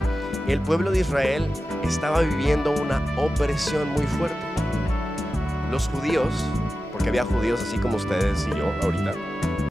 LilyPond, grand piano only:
\new Staff \with { instrumentName = "Grand piano" } { \time 4/4 \key d \major \tempo 4 = 99 <g d' e' b'>2~ <g d' e' b'>8. <g d' e' b'>8. <g d' e' a'>8 | <fis d' e' e''>2.~ <fis d' e' e''>8 <fis d' e' cis''>8 | <fis d' e' cis''>2.~ <fis d' e' cis''>8 <g d' e' b'>8 | <g d' e' b'>2.~ <g d' e' b'>8 <g d' e' b'>8 | }